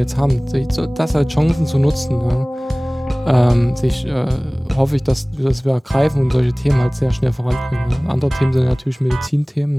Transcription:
Already playing: B1 B3
0.30 A1, kick, closed hi-hat
0.70 A1, kick
1.10 C2, kick, closed hi-hat
1.33 C2
1.50 E2 C4, kick, cross-stick
1.90 F1, kick, closed hi-hat
2.30 kick
2.70 E1, kick, closed hi-hat
3.10 G#1, kick, cross-stick
3.50 G#1, kick, cross-stick, closed hi-hat
3.90 B1, kick
4.30 E1, kick, closed hi-hat
4.53 E1
4.70 G#1, kick, cross-stick
5.10 G#1, kick, closed hi-hat
5.50 kick
5.90 A1 E4 G4 C5, kick, closed hi-hat
6.30 B1, kick, cross-stick
6.70 A1 E4 G4 C5, kick, cross-stick, closed hi-hat
7.10 A1, kick
7.51 C2 E4 G4 C5, kick, closed hi-hat
7.73 C2 E4 G4 C5
7.90 E2, kick, cross-stick
8.31 F1 E4 G4 C5, kick, closed hi-hat
8.53 muted clean electric guitar stroke
8.71 kick
9.10 E1 D4 G#4 B4, kick, closed hi-hat

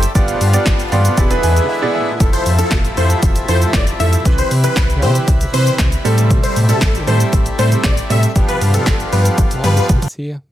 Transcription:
Already playing: G3 A3 E5
0.03 closed hi-hat, shaker
0.15 G1 D3 F3 G3 B3 F4 G4 D5, kick, closed hi-hat, shaker
0.28 closed hi-hat, shaker
0.41 G2, open hi-hat, shaker
0.53 B3 F4 G4 D5, closed hi-hat, shaker
0.66 G1, kick, snare, clap, closed hi-hat, shaker
0.80 closed hi-hat, shaker
0.92 G2 B3 F4 G4 D5 C6, open hi-hat, shaker
1.05 closed hi-hat, shaker
1.17 E1 E3 G#3 B3 E4 G#4 D5 B5, kick, closed hi-hat, shaker
1.30 E1 B3 E4 G#4 B4, closed hi-hat, shaker
1.43 E2 G#5, open hi-hat, shaker
1.57 closed hi-hat, shaker
1.69 E5
1.82 B3 E4 G#4 D5
1.95 E5
2.20 F1 C3 F3 A3 E4 A4, kick, closed hi-hat, shaker
2.33 C5, closed hi-hat, shaker
2.46 F2, open hi-hat, shaker
2.58 F3 E4 A4, closed hi-hat, shaker
2.71 F1, kick, snare, clap, closed hi-hat, shaker
2.85 closed hi-hat, shaker
2.97 F2 F3 E4 A4 C5, open hi-hat, shaker
3.10 closed hi-hat, shaker
3.23 F1, kick, closed hi-hat, shaker
3.36 closed hi-hat, shaker
3.48 F2 F3 E4 A4 C5, open hi-hat, shaker
3.62 closed hi-hat, shaker
3.73 F1 D5, kick, snare, clap, closed hi-hat, shaker
3.87 closed hi-hat, shaker
3.99 F2 F3 E4 A4 E5, open hi-hat, shaker
4.13 closed hi-hat, shaker
4.25 C2 E3 G3 C4 B4, kick, closed hi-hat, shaker
4.38 C5, closed hi-hat, shaker
4.51 C3, open hi-hat, shaker
4.64 E3 C4 B4, closed hi-hat, shaker
4.76 C2, kick, snare, clap, closed hi-hat, shaker
4.90 closed hi-hat, shaker
5.02 C3 E3 C4 G4 C5, open hi-hat, shaker
5.15 closed hi-hat, shaker
5.28 C2, kick, closed hi-hat, shaker
5.41 closed hi-hat, shaker
5.53 C3 E3 C4 B4 C5, open hi-hat, shaker
5.67 closed hi-hat, shaker
5.78 C2, kick, snare, clap, closed hi-hat, shaker
5.92 closed hi-hat, shaker
6.05 A2 C3 G3 A3 C4 A4, open hi-hat, shaker
6.18 closed hi-hat, shaker
6.31 kick, closed hi-hat, shaker
6.43 C5, closed hi-hat, shaker
6.56 A2, open hi-hat, shaker
6.69 G3 C4 A4, closed hi-hat, shaker
6.81 A1, kick, snare, clap, closed hi-hat, shaker
6.95 closed hi-hat, shaker
7.07 A2 G3 C4 A4 C5, open hi-hat, shaker
7.20 closed hi-hat, shaker
7.33 A1, kick, closed hi-hat, shaker
7.46 closed hi-hat, shaker
7.59 A2 G3 C4 A4 C5, open hi-hat, shaker
7.72 closed hi-hat, shaker
7.83 A1 D5, kick, snare, clap, closed hi-hat, shaker
7.97 closed hi-hat, shaker
8.10 A2 G3 C4 A4 E5, open hi-hat, shaker
8.23 closed hi-hat, shaker
8.36 G1 D3 F3 G3 B3 F4 G4, kick, closed hi-hat, shaker
8.49 B4, closed hi-hat, shaker
8.61 G2, open hi-hat, shaker
8.74 F3 B3 G4 A4, closed hi-hat, shaker
8.86 G1, kick, snare, clap, closed hi-hat, shaker
9.00 closed hi-hat, shaker
9.12 G2 F3 B3 G4 B4, open hi-hat, shaker
9.25 closed hi-hat, shaker
9.38 G1, kick, closed hi-hat, high tom, shaker
9.51 closed hi-hat, shaker
9.64 G2 F3 B3 G4 B4, open hi-hat, mid tom, shaker
9.77 closed hi-hat, shaker
9.89 G1, kick, closed hi-hat, mid tom, shaker
10.02 closed hi-hat, mid tom, shaker

